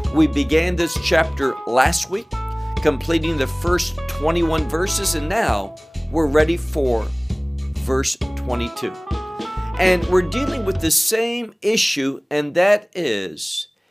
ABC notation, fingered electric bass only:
X:1
M:4/4
L:1/16
Q:"Swing 16ths" 1/4=66
K:E
V:1 name="Fingered electric bass" clef=bass
C,,2 C,, z C,,2 z4 A,,,2 F,,,4 | E,,,4 G,,,2 F,,, z3 E,,,2 B,,,4 | C,,2 C,, z C,,2 z4 A,,,2 F,,,4 |]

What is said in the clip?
We began this chapter last week, completing the first 21 verses, and now we're ready for verse 22. And we're dealing with the same issue, and that is